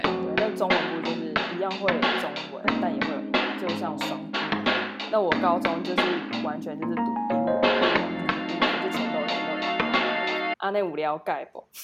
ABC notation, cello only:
X:1
M:4/4
L:1/16
Q:"Swing 16ths" 1/4=91
K:Bbm
V:1 name="Cello" clef=bass
F,,2 z4 E,,2 z3 E,,2 z3 | B,,2 z4 A,,2 z3 A,,2 z3 | B,,2 z4 B,,2 z B,, B,2 B,,2 E,,2 | F,,2 z4 E,,2 z3 E,,2 z3 |]